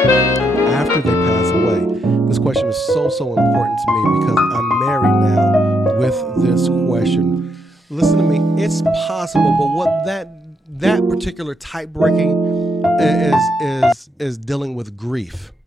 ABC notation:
X:1
M:4/4
L:1/8
Q:"Swing" 1/4=120
K:Bbm
V:1 name="Grand piano"
z8 | z2 d _c =c f a c' | d' e' (3d' c' a g f e d | c4 z4 |
=d3 =e2 ^g2 e | z8 | e3 f2 =a2 f |]
V:2 name="Grand piano" clef=bass
C,,2 [B,CE] z F,,2 [G,=A,EF] z | [B,,A,D] z4 [B,,A,D] z2 | [E,G,D] z3 [A,,G,C]3 z | z [D,F,C]3 [D,F,C] z3 |
[=E,^G,=D]3 z2 [E,G,D] z2 | z3 [G,B,F] z4 | [F,=A,E]4 [F,A,E] z3 |]
V:3 name="Saxophone section"
[B,EGc] [F,B,DA] [F,B,DA] [G,CEB] [G,CE=A]3 z | z8 | z8 | z8 |
z8 | z8 | z8 |]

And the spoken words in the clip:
Oh. after they pass away?" This question is so so important to me because I'm married now with this oh. question. Listen to me. It's possible, but what that that particular tie breaking is is is dealing with grief.